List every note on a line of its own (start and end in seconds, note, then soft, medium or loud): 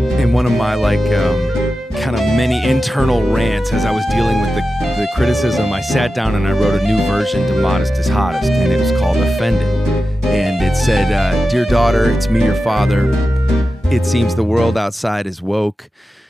0.00 0.31 C5 medium
0.09 0.41 C2 medium
0.09 0.21 C3 medium
0.09 0.21 G3 medium
0.09 0.21 A#3 medium
0.09 0.21 D#4 medium
0.09 0.22 G4 medium
0.36 0.41 D#5 medium
0.46 0.77 A#1 medium
0.46 0.58 C3 medium
0.46 0.58 G3 medium
0.46 0.58 A#3 medium
0.46 0.58 D#4 medium
0.46 0.58 G4 medium
0.46 0.87 D#5 medium
0.82 1.69 G#1 medium
0.82 1.04 D#3 medium
0.82 1.04 G3 medium
0.82 1.04 C4 medium
0.82 1.04 D#4 medium
0.82 1.03 G#4 medium
0.82 1.79 C5 medium
1.04 1.18 C4 soft
1.04 1.18 D#4 soft
1.04 1.18 G#4 soft
1.19 1.30 D#3 medium
1.19 1.30 G3 medium
1.19 1.30 C4 medium
1.19 1.30 D#4 medium
1.19 1.51 G4 medium
1.19 1.30 G#4 medium
1.49 1.57 A#4 medium
1.54 1.66 D#3 medium
1.54 1.66 G3 medium
1.54 1.66 C4 medium
1.54 1.66 D#4 medium
1.54 1.66 G#4 medium
1.54 1.84 C5 medium
1.90 2.77 D2 medium
1.90 2.12 D3 medium
1.90 2.12 A3 medium
1.90 2.12 C4 medium
1.90 2.12 F#4 medium
1.90 2.11 A4 medium
1.90 2.03 D5 medium
2.12 2.26 C4 soft
2.12 2.26 F#4 soft
2.12 2.26 A4 soft
2.17 2.53 E5 medium
2.26 2.38 D3 medium
2.26 2.38 A3 medium
2.26 2.38 C4 medium
2.26 2.38 F#4 medium
2.26 2.38 A4 medium
2.52 2.67 F#5 medium
2.63 2.74 D3 medium
2.63 2.75 A3 medium
2.63 2.75 C4 medium
2.63 2.75 F#4 medium
2.63 2.75 A4 medium
2.63 2.95 C5 medium
2.96 3.86 G1 medium
2.96 3.20 D3 medium
2.96 3.20 F3 medium
2.96 3.20 B3 medium
2.96 3.20 D4 medium
2.96 3.20 G4 medium
2.96 3.04 G#4 medium
3.03 3.73 B4 medium
3.22 3.34 B3 soft
3.22 3.34 D4 soft
3.22 3.35 G4 soft
3.35 3.46 D3 medium
3.35 3.47 F3 medium
3.35 3.47 B3 medium
3.35 3.47 D4 medium
3.35 3.47 G4 medium
3.72 3.83 D3 medium
3.72 3.83 F3 medium
3.72 3.83 B3 medium
3.72 3.83 D4 medium
3.72 3.83 G4 loud
3.72 4.13 G5 medium
4.07 4.94 F1 medium
4.07 4.29 F3 medium
4.07 4.29 C4 medium
4.07 4.29 D#4 medium
4.07 4.29 G#4 medium
4.07 4.50 G#5 medium
4.30 4.43 C4 soft
4.30 4.44 D#4 soft
4.30 4.44 G#4 soft
4.44 4.55 F3 medium
4.44 4.55 C4 medium
4.44 4.56 D#4 medium
4.44 4.56 G#4 medium
4.44 4.85 G5 medium
4.80 4.91 F3 medium
4.80 4.91 C4 medium
4.80 4.91 D#4 medium
4.80 4.91 G#4 medium
4.84 5.18 F5 medium
5.16 6.03 D2 medium
5.16 5.37 D3 medium
5.16 5.38 F3 medium
5.16 5.38 C4 medium
5.16 5.38 D4 medium
5.16 5.38 G#4 medium
5.21 5.59 D5 medium
5.39 5.51 C4 soft
5.39 5.51 D4 soft
5.39 5.51 G#4 medium
5.52 5.63 D3 medium
5.52 5.64 F3 medium
5.52 5.64 C4 medium
5.52 5.64 D4 medium
5.52 5.64 G#4 medium
5.57 6.13 F5 medium
5.89 6.00 D3 medium
5.89 6.00 F3 medium
5.89 6.00 C4 medium
5.89 6.00 D4 medium
5.89 6.01 G#4 medium
6.24 7.11 G1 medium
6.24 6.46 D3 medium
6.24 6.46 F3 medium
6.24 6.46 B3 medium
6.24 6.47 D4 medium
6.24 6.46 G4 medium
6.47 6.61 B3 soft
6.47 6.61 D4 medium
6.47 6.60 G4 medium
6.47 6.87 D5 medium
6.62 6.73 D3 medium
6.62 6.73 F3 medium
6.62 6.73 B3 medium
6.62 6.73 D4 medium
6.62 6.73 G4 medium
6.86 7.21 F5 medium
6.97 7.08 D3 medium
6.97 7.09 F3 medium
6.97 7.09 B3 medium
6.97 7.09 D4 medium
6.97 7.09 G4 medium
7.20 8.06 C5 medium
7.33 8.20 C2 medium
7.33 7.54 C3 medium
7.33 7.55 G3 medium
7.33 7.55 A#3 medium
7.33 7.54 D#4 medium
7.33 7.53 G4 medium
7.54 7.67 A#3 soft
7.54 7.68 D#4 soft
7.54 7.68 G4 soft
7.54 7.72 A#4 medium
7.68 7.80 C3 medium
7.68 7.80 G3 medium
7.68 7.80 A#3 medium
7.68 7.81 D#4 medium
7.68 7.81 G4 medium
7.68 8.08 D5 medium
8.05 8.16 C3 medium
8.05 8.17 G3 medium
8.05 8.17 A#3 medium
8.05 8.17 D#4 medium
8.05 8.17 G4 medium
8.05 8.42 G4 medium
8.32 8.43 G5 medium
8.41 9.28 C2 medium
8.41 8.62 C3 medium
8.41 8.63 G3 medium
8.41 8.63 A#3 medium
8.41 8.63 D#4 medium
8.41 8.63 G4 medium
8.41 8.67 D#5 medium
8.64 8.77 A#3 soft
8.64 8.78 D#4 medium
8.64 8.78 G4 medium
8.64 9.04 C5 medium
8.78 8.89 C3 medium
8.78 8.89 G3 medium
8.78 8.89 A#3 medium
8.78 8.90 D#4 medium
8.78 8.90 G4 medium
9.03 9.17 D5 medium
9.14 9.25 C3 medium
9.14 9.25 G3 medium
9.14 9.25 A#3 medium
9.14 9.25 D#4 loud
9.14 9.26 G4 medium
9.14 9.40 D#5 medium
9.39 9.88 C5 medium
9.50 10.37 G#1 medium
9.50 9.72 D#3 medium
9.50 9.72 G3 medium
9.50 9.72 C4 medium
9.50 9.72 D#4 medium
9.50 9.72 G#4 medium
9.73 9.86 C4 soft
9.73 9.86 D#4 medium
9.73 9.86 G#4 medium
9.86 9.98 D#3 medium
9.86 9.98 G3 medium
9.86 9.98 C4 medium
9.86 9.98 D#4 medium
9.86 9.98 G#4 medium
10.23 10.34 D#3 medium
10.23 10.34 G3 medium
10.23 10.34 C4 medium
10.23 10.34 D#4 medium
10.23 10.34 G#4 medium
10.23 10.48 D#5 medium
10.46 10.61 F5 medium
10.59 11.46 F1 medium
10.59 10.80 F3 medium
10.59 10.80 C4 medium
10.59 10.81 D#4 medium
10.59 10.80 A4 medium
10.59 10.82 G5 medium
10.81 10.95 C4 soft
10.81 10.95 D#4 medium
10.81 10.95 A4 medium
10.81 10.98 A5 medium
10.96 11.07 F3 medium
10.96 11.07 C4 medium
10.96 11.07 D#4 medium
10.96 11.07 A4 medium
10.96 11.20 G5 medium
11.18 11.31 F5 medium
11.31 11.42 F3 medium
11.31 11.42 C4 medium
11.31 11.43 D#4 medium
11.31 11.43 A4 loud
11.31 11.57 D5 medium
11.56 11.70 D#5 medium
11.67 12.55 G1 medium
11.67 11.88 D3 medium
11.67 11.88 F3 medium
11.67 11.89 B3 medium
11.67 11.89 D4 medium
11.67 11.88 G4 medium
11.67 12.26 D5 medium
11.89 12.02 B3 soft
11.89 12.04 D4 medium
11.89 12.03 G4 medium
12.04 12.15 D3 medium
12.04 12.15 F3 medium
12.04 12.15 B3 medium
12.04 12.15 D4 medium
12.04 12.15 G4 medium
12.04 12.31 B4 medium
12.34 12.40 C5 medium
12.40 12.51 D3 medium
12.40 12.51 F3 medium
12.40 12.51 B3 medium
12.40 12.51 D4 medium
12.40 12.52 G4 medium
12.40 12.70 D5 medium
12.69 12.78 B4 medium
12.76 13.63 C2 medium
12.76 12.97 C3 medium
12.76 12.97 G3 medium
12.76 12.97 A#3 medium
12.76 12.98 D#4 medium
12.76 12.98 G4 medium
12.76 13.08 C5 medium
12.99 13.11 A#3 soft
12.99 13.11 D#4 medium
12.99 13.11 G4 medium
13.07 13.78 A#4 medium
13.12 13.23 C3 medium
13.12 13.23 G3 medium
13.12 13.23 A#3 medium
13.12 13.23 D#4 medium
13.12 13.23 G4 medium
13.48 13.59 C3 medium
13.48 13.59 G3 medium
13.48 13.60 A#3 medium
13.48 13.60 D#4 medium
13.48 13.60 G4 loud
13.84 14.71 F2 medium
13.84 14.05 F3 medium
13.84 14.05 C4 medium
13.84 14.05 D#4 medium
13.84 14.05 G#4 medium
14.06 14.19 C4 soft
14.06 14.19 D#4 soft
14.06 14.20 G#4 medium
14.20 14.31 F3 medium
14.20 14.31 C4 medium
14.20 14.31 D#4 medium
14.20 14.32 G#4 medium
14.57 14.68 F3 medium
14.57 14.68 C4 medium
14.57 14.68 D#4 loud
14.57 14.68 G#4 medium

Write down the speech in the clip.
in one of my like um kind of many internal rants as I was dealing with the the criticism, I sat down and I wrote a new version to Modest is Hottest, and it was called Offended. And it said, uh, Dear daughter, it's me, your father. It seems the world outside is woke.